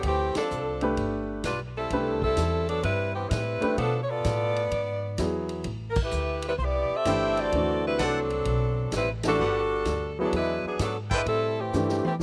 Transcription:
0.03 D2 E3 A3 C4 G4, kick, ride
0.35 F3 C4 D4 A4, muted upright bass stroke, snare, ride
0.51 C2, hi-hat pedal
0.81 A3 D4 G4 B4, ride
0.97 G1, kick, ride
1.44 B1 G3 D4 F4 B4, kick, snare, hi-hat pedal, ride
1.78 G3 C4 E4 A4
1.90 C2 A3 D4 G4 B4, kick, ride
2.22 G3 C4 E4 A4, kick
2.37 E2, kick, snare, hi-hat pedal, ride
2.68 F#3 B3 D4 A4, ride
2.83 G2 G3 C4 E4 B4, kick, ride
3.14 E3 B3 C4 G4
3.29 A2 G3 C4 E4 B4, kick, snare, hi-hat pedal, ride
3.61 A3 D4 G4 B4, muted upright bass stroke, ride
3.77 B2 F3 B3 D4 A4, kick, ride
4.02 C#5
4.09 B3 F4 A4 D5
4.24 A2, kick, snare, hi-hat pedal, ride
4.56 ride
4.71 G#2, kick, ride
5.18 E2 F#3 B3 E4 G#4, kick, snare, hi-hat pedal, ride
5.49 ride
5.64 A1, kick, ride
5.90 A#4
5.96 kick, crash
6.03 A3 E4 G4 B4
6.11 D2, hi-hat pedal
6.42 ride
6.47 G3 C4 E4 B4
6.58 C2 C5, kick
6.63 B3 E4 G4 D5
6.90 muted upright bass stroke
6.95 C4 G4 A4 E5
7.05 G1 E3 A3 D4 E4 G4 A4 C5 G5, kick, snare, hi-hat pedal, ride
7.37 F#4 D5, ride
7.41 C4 A4
7.52 D2 E3 A3 D4 F#4, kick, ride
7.87 G3 C4 E4 B4
7.99 C2 F#3 C4 D4 A4 C5 F#5, kick, snare, hi-hat pedal, ride
8.30 ride
8.45 B1, kick, ride
8.92 A1 G3 B4, kick, snare, hi-hat pedal, ride
8.96 C4 E4
9.23 E3 A3 D4 F#4, snare, ride
9.27 G3 A4
9.40 G1 D4 G4 B4 F#5
9.85 D2, kick, snare, hi-hat pedal, ride
10.19 F#3 B3 D4 E4 G#4 A4
10.33 E2 G#3 D4 E4 B4, kick, ride
10.64 E3 B3 D4 G#4, muted upright bass stroke
10.79 G#2 F#3 B3 D4 A4, kick, snare, hi-hat pedal, ride
11.11 G#3 D4 E4 A4 B4 C5 G5, kick, ride
11.26 A2 G3 C4 E4 A4, kick, ride
11.59 E3 A3 C4 G4
11.73 G2 E3 A3 D4 G4, snare, hi-hat pedal
11.89 snare
12.05 E3 A3 C4 G4, muted upright bass stroke, high tom

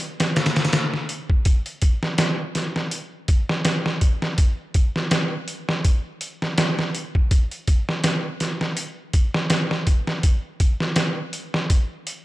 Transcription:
0.00 closed hi-hat
0.20 snare, closed hi-hat
0.36 snare, closed hi-hat
0.46 snare, closed hi-hat
0.56 snare, closed hi-hat
0.65 snare, closed hi-hat
0.73 snare, closed hi-hat
0.94 snare
1.09 closed hi-hat
1.30 kick
1.45 kick, closed hi-hat
1.66 closed hi-hat
1.82 kick, closed hi-hat
2.03 snare
2.18 snare, closed hi-hat
2.55 snare, closed hi-hat
2.76 snare
2.91 closed hi-hat
3.28 kick, closed hi-hat
3.49 snare
3.65 snare, closed hi-hat
3.86 snare
4.01 kick, closed hi-hat
4.22 snare
4.38 kick, closed hi-hat
4.74 kick, closed hi-hat
4.96 snare
5.11 snare, closed hi-hat
5.48 closed hi-hat
5.69 snare
5.85 kick, closed hi-hat
6.21 closed hi-hat
6.42 snare
6.58 snare, closed hi-hat
6.79 snare
6.95 closed hi-hat
7.15 kick
7.31 kick, closed hi-hat
7.51 closed hi-hat
7.68 kick, closed hi-hat
7.89 snare
8.04 snare, closed hi-hat
8.40 snare, closed hi-hat
8.61 snare
8.77 closed hi-hat
9.13 kick, closed hi-hat
9.34 snare
9.50 snare, closed hi-hat
9.71 snare
9.87 kick, closed hi-hat
10.07 snare
10.23 kick, closed hi-hat
10.60 kick, closed hi-hat
10.80 snare
10.96 snare, closed hi-hat
11.33 closed hi-hat
11.54 snare
11.70 kick, closed hi-hat
12.07 closed hi-hat

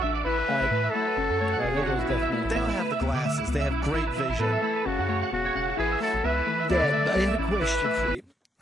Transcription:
Already playing: E5 F#5 D6
0.01 A1 D4 E5
0.14 D5
0.25 A1 E3 E4 B4 E5 A5 B5
0.38 B4
0.49 A3
0.61 A1 E4
0.71 A2 A3 B4
0.84 E5
0.90 F#3 A4
0.94 A3 E4
1.07 B4
1.17 F#1 C#4 F#5 C#6
1.29 F#2 A4
1.40 A3 C#5
1.52 F#5
1.60 E1 C#3 G#4
1.64 B3
1.76 C#5
1.83 G#1 D3 F#4 F#5
1.87 C#4
1.97 B2 E4 F#4
2.08 A1 E4 B4 E5 A5 B5
2.22 E5
2.32 A3 E4
2.44 A1
2.55 A1 B3 E5
2.68 E4
2.79 A3 B4
2.91 E5
3.00 D2 B3 F#5 D6, muted clean electric guitar stroke
3.13 D3 D5
3.25 A3 E5
3.38 E4
3.47 C#2 B3
3.60 E5
3.70 B1 C#4 E4
3.83 D5
3.92 A1 E4 A5 B5
4.07 B4
4.17 E3 E5
4.29 A1 E4
4.39 A2 E3 B3 A4 B4
4.52 E5
4.62 A3 E4
4.75 B4
4.86 F#1 C#3 C#4 F#4 F#5 C#6
4.98 F#2 F#4
5.09 A3 C#5
5.22 F#5
5.32 E1 C#3 B3 F#4
5.45 C#5
5.55 E1 C#4 F#5
5.69 F#4
5.77 A1 E3 E4 G#4 B4 E5 B5
5.91 E5
6.00 F#3 A3 E4 A4
6.13 A1
6.23 C#2 E3 B3 B4 E5
6.37 E4
6.46 A3 B4
6.60 E5
6.69 D2 A3 B3 E4 D5 E5 F#5 D6
6.82 D3 D5
6.93 A3 E5
7.05 E4
7.15 B1 B3
7.28 E5
7.38 A1 C#4 E4
7.51 D5
7.61 A1 E3 E4 B4 A5 B5
7.74 B4
7.84 A3 E5
7.97 A1 E4
8.07 G#1 B3 B4

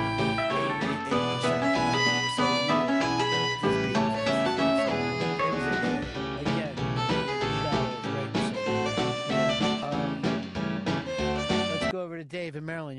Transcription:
Already playing: A1 E4 G5
0.18 C#3 E3 A3 C#4 G4, hi-hat pedal, ride
0.38 E5
0.50 G1 C#3 E3 A3 C#4 G4 C#5, ride
0.69 A4
0.81 F#1 C#3 E3 A3 C#4 G4 A4, hi-hat pedal, ride
1.00 ride
1.11 E1 E3 B3 D4 G#4 D5, ride
1.43 E3 B3 D4 G#4 E5, hi-hat pedal, ride
1.61 C#4 E5, ride
1.74 B1 E3 B3 D4 E4 G#4 G#5, ride
1.93 G#4 B5
2.05 E3 B3 D4 G#4, hi-hat pedal, ride
2.26 ride
2.38 E1 E3 B3 D4 G#4 D5, ride
2.69 E3 B3 D4 G#4 E5, hi-hat pedal, ride
2.88 C#4 E5, ride
3.00 B1 E3 B3 D4 E4 G#4 G#5, ride
3.19 G#4 B5
3.32 E3 B3 D4 G#4, hi-hat pedal, ride
3.51 ride
3.63 A1 C#3 E3 G3 A3 C#4 G4 B4, ride
3.94 A1 C#3 E3 A3 C#4 G4 C#5, hi-hat pedal, ride
4.14 A3 C#5, ride
4.26 G1 C#3 E3 A3 C#4 G4 E5, ride
4.46 F#4 A5
4.57 F#1 C#3 E3 A3 C#4 G4 E5, hi-hat pedal, ride
4.77 A3 C#5, ride
4.89 E1 E3 B3 D4 G#4, ride
5.20 D2 E3 B3 D4 G#4, hi-hat pedal, ride
5.39 C#5, ride
5.52 C#2 E3 B3 D4 F#4 G#4
5.71 snare
5.82 B1 E3 B3 D4 G#4, snare, hi-hat pedal
6.02 kick, crash
6.14 C#2 C#3 E3 A3 C#4 G4
6.45 E2 C#3 E3 A3 C#4 G4, snare, hi-hat pedal, ride
6.65 ride
6.77 B1 C#3 E3 A3 C#4 G4, ride
6.96 A4
7.08 C#2 C#3 E3 A3 C#4 G4 B4, snare, hi-hat pedal, ride
7.27 G#4, muted upright bass stroke, ride
7.39 A1 C#3 E3 A3 C#4 G4 A4, ride
7.71 B1 C#3 E3 A3 C#4 G4, snare, hi-hat pedal, ride
7.91 ride
8.03 A1 C#3 E3 A3 C#4 G4, ride
8.34 G1 C#3 E3 A3 C#4 G4, snare, hi-hat pedal, ride
8.54 C5, muted upright bass stroke
8.66 A1 D3 A3 C4 F#4 A4, ride
8.86 D5
8.97 B1 D3 A3 C4 F#4 A4, snare, hi-hat pedal, ride
9.17 muted upright bass stroke, ride
9.29 C2 D3 A3 C4 F#4 A4 E5, ride
9.49 D5
9.60 D2 D3 A3 C4 F#4 A4 D5, snare, hi-hat pedal, ride
9.80 muted upright bass stroke, ride
9.91 E2 C#3 E3 A3 C#4 G4, ride
10.23 F#2 C#3 E3 A3 C#4 G4, snare, hi-hat pedal, ride
10.43 ride
10.55 G2 C#3 E3 A3 C#4 G4, ride
10.86 E2 C#3 E3 A3 C#4 G4, snare, hi-hat pedal, ride
11.06 C5
11.18 D2 D3 A3 C4 F#4 A4, ride
11.37 D5
11.49 F#2 D3 A3 C4 F#4 A4, snare, hi-hat pedal, ride
11.69 ride
11.81 E2 D3 A3 C4 F#4 A4 E5, ride

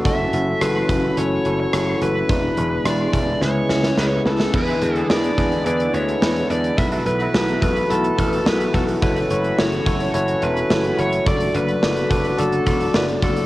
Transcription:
Already playing: A3 F#4
0.05 F#1 E3 C#4 E4 F#4 A4 E5, kick, closed hi-hat
0.33 F#1 C#4 E4 F#4 A4, closed hi-hat
0.61 F#1 C#4 E4 F#4 A4 B4, cross-stick, closed hi-hat
0.89 F#1 C#4 E4 F#4 A4, kick, closed hi-hat
1.17 F#1 C#4 E4 F#4 A4 C#5, closed hi-hat
1.45 F#1 C#4 E4 F#4 A4, closed hi-hat
1.60 C#5
1.73 F#1 C#4 E4 F#4 A4, cross-stick, closed hi-hat
2.01 F#1 C#4 E4 F#4 A4 B4, closed hi-hat
2.29 E1 D3 E3 G#3 B3 D4 E4 G#4 B4, kick, closed hi-hat
2.57 E1 D4 E4 G#4 B4, closed hi-hat
2.85 E1 D4 E4 G#4 B4 D5, cross-stick, closed hi-hat
3.13 E1 D4 E4 G#4 B4, kick, closed hi-hat
3.41 C#2 C#3 B3 C#4 E4 G#4 B4 C#5, snare
3.69 C#2 C#4 E4 G#4 B4, snare
3.83 snare
3.97 C#2 C#4 E4 G#4 B4, snare
4.25 C#2 C#4 E4 G#4 A4 B4, snare
4.40 snare
4.53 E2 D3 E3 G#3 B3 D4 E4 G#4 B4, kick, crash
4.68 G#3 E4 B4, closed hi-hat
4.81 E2 D4 E4 G#4 B4, closed hi-hat
4.95 E3 D4 G#4 A4, closed hi-hat
5.09 E2 D4 E4 G#4 B4 D5, snare
5.24 closed hi-hat
5.37 E2 D4 E4 G#4 B4, kick, closed hi-hat
5.52 closed hi-hat
5.65 E2 D4 E4 G#4 B4 D5, closed hi-hat
5.80 closed hi-hat
5.93 D2 D4 E4 G#4 B4 C#5, closed hi-hat
6.08 closed hi-hat
6.22 E2 D4 E4 G#4 B4, snare
6.36 closed hi-hat
6.50 E2 D4 E4 G#4 B4 D5, closed hi-hat
6.64 closed hi-hat
6.78 B1 B2 E3 A3 B3 E4 F#4 A4 B4 E5, kick, closed hi-hat
6.92 F#3 E4 A4, closed hi-hat
7.06 B1 E4 F#4 A4 B4, closed hi-hat
7.20 F#3 E4 B4, closed hi-hat
7.34 B1 E4 F#4 A4 B4, snare
7.48 closed hi-hat
7.62 B1 E4 F#4 A4 B4, kick, closed hi-hat
7.76 closed hi-hat
7.90 B1 E4 F#4 A4 B4, closed hi-hat
8.04 closed hi-hat
8.18 A1 E4 F#4 A4 B4, kick, closed hi-hat
8.33 closed hi-hat
8.45 B1 E4 F#4 A4 B4, snare
8.60 closed hi-hat
8.73 B1 E4 F#4 A4 B4, kick, closed hi-hat
8.88 closed hi-hat
9.02 F#1 C#4 E4 F#4 A4 B4 C#5, kick, closed hi-hat
9.16 closed hi-hat
9.29 F#1 E4 F#4 A4 C#5, closed hi-hat
9.44 closed hi-hat
9.58 F#1 E4 F#4 A4 C#5, snare
9.72 closed hi-hat
9.86 F#1 E4 F#4 A4 C#5, kick, closed hi-hat
10.00 closed hi-hat
10.14 F#1 E4 F#4 A4 C#5, closed hi-hat
10.28 closed hi-hat
10.41 E1 E4 F#4 A4 B4 C#5, closed hi-hat
10.57 closed hi-hat
10.70 F#1 E4 F#4 A4 C#5, snare
10.84 closed hi-hat
10.98 F#1 E4 F#4 A4 C#5, closed hi-hat
11.13 closed hi-hat
11.26 F#1 D3 F#3 D4 F#4 A4 D5, kick, closed hi-hat
11.40 closed hi-hat
11.54 F#1 D4 F#4 A4 B4 D5, closed hi-hat
11.68 closed hi-hat
11.82 F#1 D4 F#4 A4 D5, snare
11.96 closed hi-hat
12.10 F#1 D4 F#4 A4 B4 D5, kick, closed hi-hat
12.25 closed hi-hat
12.38 F#1 D4 F#4 A4 D5, closed hi-hat
12.52 closed hi-hat
12.66 E1 D4 F#4 A4 D5, kick, closed hi-hat
12.81 closed hi-hat
12.94 F#1 D4 F#4 A4 B4 D5, snare
13.08 closed hi-hat
13.22 F#1 D4 F#4 A4 D5, kick, closed hi-hat
13.36 closed hi-hat

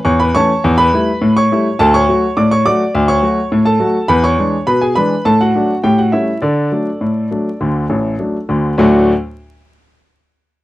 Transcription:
0.05 E2 C#5 C#6
0.20 B4 B5
0.35 E3 A3 C#4 C#5 A5 C#6
0.64 E2
0.78 B4 B5
0.93 G3 A3 E4
1.22 A2
1.37 C#5 C#6
1.52 G3 A3 E4
1.79 D2 A4 A5
1.94 C#5 C#6
2.09 F#3 A3 F#4
2.37 A2 D5 D6
2.51 C#5 C#6
2.65 F#3 A3 F#4 D5 D6
2.95 D2
3.08 C#5 C#6
3.23 F#3 A3 F#4
3.52 A2
3.65 A4 A5
3.79 F#3 A3 F#4
4.08 E2 B4 B5
4.24 C#5 C#6
4.38 E3 G#3 D4
4.67 B2 B4 B5
4.81 G#4 G#5
4.95 E3 G#3 D4 B4 B5
5.25 A2 A4 A5
5.41 F#4 F#5
5.55 F#3 A3 D4
5.83 A2 G4 G5
5.98 F#4 F#5
6.12 G3 A3 C#4 E4 E5
6.42 D3 D4 A4 D5
6.72 F#3 A3 D4
7.01 A2
7.31 F#3 A3 D4
7.61 D2 D3
7.90 A1 A2
8.19 F#3 A3 D4
8.49 D2 D3
8.78 D2 A2 F#3 A3 D4 F#4

